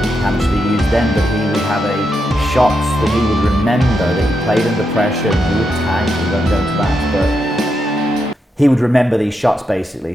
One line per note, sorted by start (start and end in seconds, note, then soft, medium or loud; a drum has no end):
0.00 0.57 E1 medium
0.00 0.77 E2 medium
0.00 0.76 E2 medium
0.00 0.78 B2 medium
0.00 0.76 B2 medium
0.00 0.78 E3 medium
0.00 0.41 B3 medium
0.00 1.93 D4 medium
0.00 0.79 F#4 medium
0.00 0.37 F#5 medium
0.00 snare loud
0.00 tambourine loud
0.00 crash medium
0.04 0.77 E3 medium
0.04 0.82 G3 medium
0.40 0.79 B3 medium
0.40 0.79 E5 medium
0.40 kick medium
0.40 tambourine medium
0.77 1.10 D2 medium
0.77 1.53 D3 loud
0.77 1.54 A3 medium
0.77 1.16 A3 medium
0.77 1.55 D4 loud
0.77 1.54 G5 loud
0.77 kick loud
0.77 tambourine soft
0.77 crash medium
1.17 2.68 A3 medium
1.17 kick medium
1.17 tambourine medium
1.37 tambourine soft
1.54 2.29 D3 medium
1.54 2.30 A3 medium
1.54 2.32 D4 medium
1.54 2.31 G4 medium
1.54 2.13 E5 medium
1.54 snare loud
1.54 tambourine loud
1.54 crash medium
1.94 3.82 C4 medium
2.12 2.31 D5 medium
2.12 tambourine medium
2.30 2.61 D2 loud
2.30 3.05 D3 loud
2.30 2.69 A3 loud
2.30 2.67 D4 loud
2.30 5.32 G4 medium
2.30 3.06 C5 medium
2.30 kick loud
2.30 crash medium
2.52 tambourine soft
2.68 3.60 D2 medium
2.68 3.05 A3 medium
2.68 3.06 A3 medium
2.68 3.08 D4 medium
2.68 tambourine medium
3.06 3.79 D3 medium
3.06 3.43 A3 medium
3.06 3.80 A3 medium
3.06 3.84 D4 medium
3.06 3.59 D5 medium
3.06 snare loud
3.06 tambourine medium
3.06 crash medium
3.44 3.82 A3 medium
3.44 kick loud
3.44 tambourine medium
3.81 5.30 E2 medium
3.81 4.12 E2 loud
3.81 4.55 E2 loud
3.81 5.31 B2 medium
3.81 4.57 B2 loud
3.81 4.96 E3 medium
3.81 4.58 E3 loud
3.81 6.08 G3 medium
3.81 4.96 G3 loud
3.81 4.94 B3 loud
3.81 4.93 E4 loud
3.81 5.31 G5 loud
3.81 kick loud
3.81 tambourine soft
3.81 crash medium
4.19 5.70 B3 medium
4.19 kick medium
4.19 tambourine medium
4.41 tambourine soft
4.57 5.31 E2 medium
4.57 5.32 B2 medium
4.57 5.33 E3 medium
4.57 snare loud
4.57 tambourine loud
4.57 crash medium
4.94 5.31 E3 medium
4.94 5.33 G3 medium
4.94 5.32 B3 medium
4.94 7.97 D4 medium
4.94 5.32 E4 medium
5.16 tambourine medium
5.31 6.45 E2 medium
5.31 6.06 E2 medium
5.31 5.63 E2 loud
5.31 6.46 B2 medium
5.31 5.70 B2 loud
5.31 6.06 E3 loud
5.31 5.69 E3 loud
5.31 6.08 G3 loud
5.31 6.08 B3 loud
5.31 6.09 E4 loud
5.31 6.84 F#4 medium
5.31 6.46 F#5 loud
5.31 kick loud
5.31 crash medium
5.53 tambourine soft
5.70 6.61 E2 medium
5.70 6.07 B2 medium
5.70 6.08 E3 medium
5.70 6.45 B3 medium
5.70 tambourine medium
6.07 6.81 E2 medium
6.07 6.81 B2 medium
6.07 6.46 E3 medium
6.07 6.82 E3 medium
6.07 6.46 G3 medium
6.07 6.87 G3 medium
6.07 6.44 B3 medium
6.07 6.44 E4 medium
6.07 snare loud
6.07 tambourine medium
6.07 crash medium
6.45 6.82 E3 medium
6.45 6.83 G3 medium
6.45 6.81 B3 medium
6.45 6.84 B3 medium
6.45 6.81 E4 medium
6.45 6.85 E5 medium
6.45 kick medium
6.45 tambourine medium
6.82 7.14 D2 loud
6.82 8.32 D3 medium
6.82 7.56 D3 medium
6.82 7.57 A3 loud
6.82 7.98 A3 loud
6.82 7.21 A3 medium
6.82 7.97 C4 medium
6.82 7.58 D4 loud
6.82 7.96 F#4 loud
6.82 8.33 A5 loud
6.82 kick loud
6.82 tambourine soft
6.82 crash medium
7.03 tambourine soft
7.21 8.33 A3 medium
7.21 kick medium
7.21 tambourine medium
7.41 tambourine soft
7.57 8.32 D3 medium
7.57 8.33 A3 medium
7.57 8.33 D4 medium
7.57 snare loud
7.57 tambourine loud
7.57 crash medium
7.79 tambourine soft
7.97 8.33 A3 medium
7.97 8.33 C4 medium
7.97 8.33 F#4 medium
7.97 tambourine soft
8.16 tambourine medium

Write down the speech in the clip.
how much of he used then, but he would have a shots that he would remember that he played under pressure and he would tag. We won't go into that, but he would remember these shots basically.